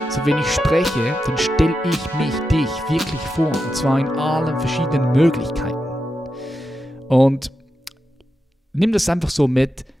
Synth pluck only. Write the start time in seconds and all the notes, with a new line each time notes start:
Already playing: A3 C#4 F#4 A4
1.39 A3 C#4 F#4 A4
2.20 A3 C#4 F#4 B4
2.33 A3 C#4 F#4 B4
3.52 B3 D4 F#4 A4